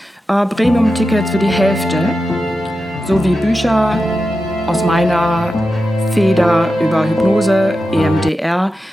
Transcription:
0.54 4.44 F3 soft
0.54 2.97 A3 soft
0.54 3.01 F4 soft
0.61 1.46 F2 soft
0.61 3.06 F2 soft
0.61 3.06 A4 soft
0.61 3.06 F5 soft
0.61 4.51 A5 soft
1.48 2.25 F3 soft
1.48 2.25 F4 soft
1.48 2.26 A4 soft
2.29 3.07 F3 soft
2.29 3.07 F4 soft
2.29 3.07 A4 soft
2.93 5.47 D3 soft
2.98 5.40 A3 soft
3.02 5.52 F4 soft
3.07 5.53 F4 soft
3.07 6.97 E5 soft
3.07 5.49 E5 soft
3.11 5.49 D2 soft
3.11 3.89 D2 soft
3.92 4.68 F3 soft
3.92 4.69 A4 soft
3.92 4.68 E5 soft
4.73 5.50 F3 soft
4.73 5.50 A4 soft
4.73 5.50 E5 soft
5.37 7.91 A2 soft
5.41 7.93 A3 soft
5.45 7.96 E4 soft
5.50 7.92 A2 soft
5.50 7.96 E4 soft
5.50 7.98 C5 soft
5.50 7.97 C5 soft
5.54 6.33 A2 soft
6.37 7.13 A3 soft
6.37 7.13 E4 soft
6.37 7.13 C5 soft
7.17 7.93 A3 soft
7.17 7.93 E4 soft
7.17 7.93 C5 soft
7.79 8.29 G2 soft
7.84 8.29 A#3 soft
7.88 8.29 G4 soft
7.92 8.29 G2 soft
7.92 8.29 D5 soft
7.96 8.29 G2 soft
7.96 8.29 G4 soft
7.96 8.29 A#4 soft

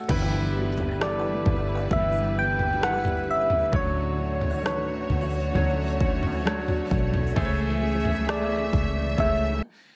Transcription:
0.00 0.11 A3 medium
0.00 0.11 F#4 medium
0.00 0.11 A4 medium
0.00 0.11 C#5 medium
0.00 0.11 E5 soft
0.00 0.12 F#5 medium
0.00 0.12 G#5 medium
0.00 0.11 A5 medium
0.09 1.42 G1 medium
0.09 0.54 G2 medium
0.09 1.42 G2 medium
0.09 0.55 D3 medium
0.09 7.33 D3 medium
0.09 1.42 D3 medium
0.09 0.55 E3 medium
0.09 0.95 G3 medium
0.09 3.69 G3 medium
0.09 0.55 G3 medium
0.09 0.54 B3 medium
0.09 3.69 E4 medium
0.09 0.96 E4 medium
0.09 0.53 G4 medium
0.09 3.69 B4 medium
0.09 0.96 B4 loud
0.09 kick loud
0.09 floor tom medium
0.09 crash medium
0.54 0.99 E3 soft
0.54 1.00 G3 soft
0.54 1.01 B3 soft
0.54 1.00 G4 soft
0.78 floor tom medium
1.00 1.91 E3 medium
1.00 1.86 G3 medium
1.00 1.92 G3 medium
1.00 1.92 B3 medium
1.00 1.87 E4 medium
1.00 1.92 G4 medium
1.00 1.87 A4 medium
1.00 1.88 D5 medium
1.00 cross-stick medium
1.45 1.88 G1 medium
1.45 kick medium
1.45 floor tom medium
1.91 3.69 G1 medium
1.91 2.37 G2 medium
1.91 2.37 D3 medium
1.91 2.37 E3 medium
1.91 2.77 G3 medium
1.91 2.37 G3 medium
1.91 2.36 B3 medium
1.91 2.78 E4 medium
1.91 2.35 G4 medium
1.91 2.78 B4 medium
1.91 2.40 E5 loud
1.91 kick medium
1.91 floor tom medium
2.36 3.73 E3 soft
2.36 3.73 G3 soft
2.36 3.73 B3 soft
2.36 3.73 G4 soft
2.36 2.86 G5 loud
2.59 floor tom medium
2.81 3.68 G3 medium
2.81 3.69 E4 medium
2.81 3.69 B4 medium
2.81 3.32 F#5 loud
2.81 cross-stick medium
3.05 floor tom medium
3.31 3.75 E5 medium
3.50 floor tom medium
3.72 5.05 D2 medium
3.72 5.05 A2 medium
3.72 4.18 D3 medium
3.72 4.59 F#3 medium
3.72 4.19 F#3 medium
3.72 9.63 A3 medium
3.72 4.19 A3 medium
3.72 4.18 C#4 medium
3.72 4.59 D4 medium
3.72 7.33 F#4 medium
3.72 4.16 F#4 medium
3.72 7.33 C#5 medium
3.72 4.60 C#5 medium
3.72 4.61 C#5 medium
3.72 kick loud
3.72 floor tom medium
4.18 4.63 A3 soft
4.18 4.64 C#4 soft
4.18 4.64 F#4 soft
4.41 floor tom soft
4.63 5.50 F#3 medium
4.63 5.54 F#3 medium
4.63 5.55 A3 medium
4.63 5.55 C#4 medium
4.63 5.50 D4 medium
4.63 5.55 F#4 medium
4.63 5.51 B4 medium
4.63 6.43 C#5 medium
4.63 cross-stick medium
5.10 5.52 D2 medium
5.10 floor tom medium
5.54 6.87 D2 medium
5.54 6.00 D3 medium
5.54 6.41 F#3 medium
5.54 6.00 F#3 medium
5.54 6.01 A3 medium
5.54 6.00 C#4 medium
5.54 6.41 D4 medium
5.54 5.98 F#4 medium
5.54 6.42 C#5 medium
5.54 floor tom medium
5.99 7.37 A3 soft
5.99 7.37 C#4 soft
5.99 7.36 F#4 medium
5.99 kick medium
6.23 floor tom medium
6.45 7.32 F#3 medium
6.45 7.32 D4 medium
6.45 7.33 C#5 medium
6.45 cross-stick medium
6.68 floor tom medium
6.91 7.33 B1 medium
6.91 kick medium
7.14 floor tom medium
7.36 8.69 C#2 medium
7.36 7.82 C#3 medium
7.36 8.69 C#3 medium
7.36 7.82 E3 medium
7.36 9.63 E3 medium
7.36 8.23 A3 loud
7.36 7.82 A3 medium
7.36 7.81 C#4 medium
7.36 8.23 G#4 medium
7.36 9.17 G#4 medium
7.36 7.80 G#4 medium
7.36 7.44 C5 medium
7.36 9.63 E5 medium
7.36 kick loud
7.36 floor tom medium
7.45 8.27 C#5 loud
7.81 8.26 A3 soft
7.81 8.28 C#4 soft
7.81 8.27 G#4 medium
8.05 floor tom medium
8.26 9.18 E3 medium
8.26 9.14 A3 medium
8.26 9.18 A3 medium
8.26 9.14 G#4 medium
8.26 9.18 G#4 medium
8.26 9.22 D5 medium
8.26 9.15 E5 medium
8.26 cross-stick loud
8.73 9.15 C#2 medium
8.73 kick medium
8.73 floor tom medium
9.17 9.63 C#2 medium
9.17 9.63 C#3 medium
9.17 9.63 E3 medium
9.17 9.63 A3 medium
9.17 9.63 C#4 medium
9.17 9.63 G#4 medium
9.17 9.61 G#4 medium
9.17 9.63 C#5 medium
9.17 9.63 E5 medium
9.17 kick medium
9.17 floor tom medium

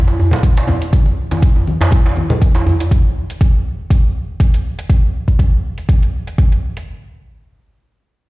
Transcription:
0.07 djembe tone medium
0.20 djembe bass medium
0.31 muted conga soft
0.31 djembe slap medium
0.31 djembe tone medium
0.31 low conga medium
0.43 kick loud
0.43 closed hi-hat medium
0.57 closed hi-hat soft
0.57 djembe slap medium
0.67 muted conga soft
0.67 djembe tone medium
0.67 high conga medium
0.67 low conga medium
0.82 closed hi-hat soft
0.93 kick loud
0.93 closed hi-hat medium
0.93 djembe tone medium
0.93 high conga medium
1.06 muted conga soft
1.31 closed hi-hat soft
1.31 djembe tone medium
1.31 high conga medium
1.42 kick loud
1.42 closed hi-hat medium
1.55 muted conga soft
1.55 djembe tone medium
1.67 high conga medium
1.81 djembe slap medium
1.81 djembe bass medium
1.91 kick loud
1.91 closed hi-hat medium
1.91 muted conga soft
1.91 high conga medium
1.91 djembe tone medium
2.06 djembe slap medium
2.16 djembe tone medium
2.16 high conga medium
2.30 muted conga soft
2.30 low conga loud
2.42 kick loud
2.42 closed hi-hat medium
2.55 closed hi-hat soft
2.55 djembe slap medium
2.55 djembe tone medium
2.66 muted conga soft
2.66 djembe bass medium
2.80 closed hi-hat soft
2.80 djembe tone medium
2.91 kick loud
2.91 closed hi-hat medium
3.30 closed hi-hat soft
3.41 kick loud
3.41 closed hi-hat medium
3.90 kick loud
3.90 closed hi-hat medium
4.40 kick loud
4.40 closed hi-hat medium
4.54 closed hi-hat soft
4.79 closed hi-hat soft
4.90 kick loud
4.90 closed hi-hat medium
5.28 kick medium
5.28 closed hi-hat soft
5.39 kick loud
5.39 closed hi-hat medium
5.78 closed hi-hat soft
5.89 kick loud
5.89 closed hi-hat medium
6.02 closed hi-hat soft
6.27 closed hi-hat soft
6.38 kick loud
6.38 closed hi-hat medium
6.52 closed hi-hat soft
6.77 closed hi-hat soft

